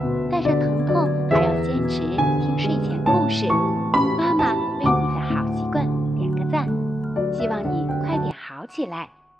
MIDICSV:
0, 0, Header, 1, 2, 480
1, 0, Start_track
1, 0, Key_signature, 2, "major"
1, 0, Tempo, 874636
1, 725, Time_signature, 4, 2, 24, 8
1, 2655, Tempo, 913242
1, 3615, Tempo, 960000
1, 4438, End_track
2, 0, Start_track
2, 0, Title_t, "Upright piano"
2, 0, Program_c, 0, 0
2, 0, Control_c, 0, 64, 127
2, 0, Note_on_c, 0, 38, 53
2, 0, Note_on_c, 0, 71, 55
2, 0, Note_on_c, 0, 76, 81
2, 18, Note_on_c, 0, 47, 53
2, 247, Note_on_c, 0, 50, 53
2, 247, Note_on_c, 0, 74, 80
2, 265, Note_off_c, 0, 76, 0
2, 477, Note_off_c, 0, 74, 0
2, 486, Note_on_c, 0, 74, 69
2, 488, Note_on_c, 0, 54, 51
2, 704, Note_off_c, 0, 38, 0
2, 705, Note_off_c, 0, 47, 0
2, 707, Note_off_c, 0, 71, 0
2, 707, Note_off_c, 0, 74, 0
2, 709, Note_off_c, 0, 50, 0
2, 718, Note_off_c, 0, 54, 0
2, 718, Note_on_c, 0, 76, 88
2, 721, Note_on_c, 0, 40, 69
2, 725, Note_on_c, 0, 68, 62
2, 733, Control_c, 0, 64, 0
2, 826, Control_c, 0, 64, 127
2, 960, Note_on_c, 0, 47, 50
2, 1180, Note_off_c, 0, 76, 0
2, 1198, Note_on_c, 0, 50, 57
2, 1198, Note_on_c, 0, 80, 79
2, 1448, Note_on_c, 0, 56, 48
2, 1665, Note_off_c, 0, 40, 0
2, 1665, Note_off_c, 0, 47, 0
2, 1667, Note_off_c, 0, 68, 0
2, 1670, Note_off_c, 0, 50, 0
2, 1680, Note_on_c, 0, 81, 86
2, 1681, Note_off_c, 0, 56, 0
2, 1685, Note_on_c, 0, 45, 55
2, 1689, Note_on_c, 0, 73, 62
2, 1696, Control_c, 0, 64, 0
2, 1699, Note_off_c, 0, 80, 0
2, 1801, Control_c, 0, 64, 127
2, 1920, Note_on_c, 0, 85, 77
2, 1928, Note_on_c, 0, 52, 53
2, 1932, Note_off_c, 0, 81, 0
2, 2147, Note_off_c, 0, 85, 0
2, 2161, Note_on_c, 0, 83, 89
2, 2162, Note_on_c, 0, 61, 49
2, 2408, Note_on_c, 0, 64, 49
2, 2410, Note_on_c, 0, 81, 81
2, 2414, Note_off_c, 0, 83, 0
2, 2634, Note_off_c, 0, 45, 0
2, 2635, Note_off_c, 0, 52, 0
2, 2636, Note_off_c, 0, 73, 0
2, 2639, Note_off_c, 0, 61, 0
2, 2649, Note_off_c, 0, 64, 0
2, 2654, Note_on_c, 0, 38, 62
2, 2663, Control_c, 0, 64, 0
2, 2664, Note_off_c, 0, 81, 0
2, 2665, Note_on_c, 0, 86, 82
2, 2666, Note_on_c, 0, 78, 56
2, 2769, Control_c, 0, 64, 127
2, 2898, Note_on_c, 0, 45, 46
2, 3132, Note_on_c, 0, 50, 48
2, 3371, Note_on_c, 0, 54, 42
2, 3615, Note_on_c, 0, 57, 39
2, 3839, Note_off_c, 0, 45, 0
2, 3857, Note_off_c, 0, 54, 0
2, 3863, Note_on_c, 0, 74, 55
2, 3865, Note_on_c, 0, 54, 46
2, 3972, Note_off_c, 0, 74, 0
2, 3981, Note_on_c, 0, 76, 51
2, 4080, Note_off_c, 0, 50, 0
2, 4083, Note_off_c, 0, 86, 0
2, 4084, Note_off_c, 0, 78, 0
2, 4092, Note_off_c, 0, 76, 0
2, 4106, Note_on_c, 0, 78, 56
2, 4107, Note_on_c, 0, 50, 42
2, 4216, Note_off_c, 0, 78, 0
2, 4225, Note_on_c, 0, 79, 46
2, 4334, Note_off_c, 0, 79, 0
2, 4337, Note_off_c, 0, 54, 0
2, 4344, Note_on_c, 0, 54, 36
2, 4345, Note_on_c, 0, 81, 47
2, 4438, Note_off_c, 0, 38, 0
2, 4438, Note_off_c, 0, 50, 0
2, 4438, Note_off_c, 0, 54, 0
2, 4438, Note_off_c, 0, 57, 0
2, 4438, Note_off_c, 0, 81, 0
2, 4438, End_track
0, 0, End_of_file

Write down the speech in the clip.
带着疼痛还要坚持听睡前故事。妈妈为你的好习惯点个赞。希望你快点好起来，